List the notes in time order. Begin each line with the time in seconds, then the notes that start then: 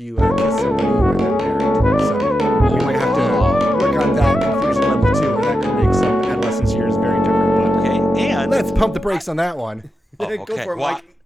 0.17 F#1 A4, davul low
0.31 C#5
0.38 A3 C#4, davul high
0.48 A4, davul high
0.58 C#2 B4, davul high
0.71 A4
0.79 A3 C#4, davul high
0.83 G#4
0.99 F#1 F#4, davul low
1.14 F#4
1.19 A3 C#4, davul high
1.30 G#4, davul high
1.39 C#2 A4, davul high
1.58 A3 C#4, davul high
1.80 G#1 B4, davul low
1.93 D5
1.99 G#3 B3, davul high
2.11 B4, davul high
2.20 D2 C#5, davul high
2.31 B4
2.39 G#3 B3 A4, davul high
2.60 E1 G#4, davul low
2.70 G#4, davul high
2.79 G#3 B3, davul high
2.92 A4
3.00 B1 B4, davul high
3.10 C#5, davul high
3.20 G#3 B3
3.28 B4, davul high
3.40 F#1 C#5, davul low
3.53 D5
3.60 A3 C#4, davul high
3.72 B4, davul high
3.80 C#2 C#5, davul high
3.92 B4
4.01 A3 C#4, davul high
4.21 F#1 C#5, davul low
4.35 E5
4.41 A3 C#4, davul high
4.52 C#5, davul high
4.62 C#2 D5, davul high
4.75 C#5
4.82 A3 C#4, davul high
5.02 G#1 B4, davul low
5.13 D5
5.21 G#3 B3, davul high
5.34 A4, davul high
5.42 D2 B4, davul high
5.54 A4
5.61 G#3 B3 G#4, davul high
5.82 F#1 F#4, davul low
6.01 A3 C#4, davul high
6.13 davul high
6.23 C#2, davul high
6.33 davul high
6.41 A3 C#4, davul high
6.52 davul high
6.62 F#1 A3 C#4 A4, davul low